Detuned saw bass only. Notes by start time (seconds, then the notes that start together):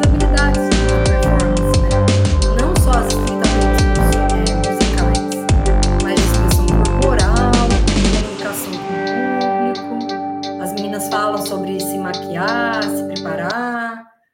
0.03 G1
0.72 A1
1.40 G1
1.91 G2
2.42 G1
2.76 G1
3.44 A1
4.12 G1
4.81 A1
5.49 G1
6.17 A1
6.85 G1
7.36 G1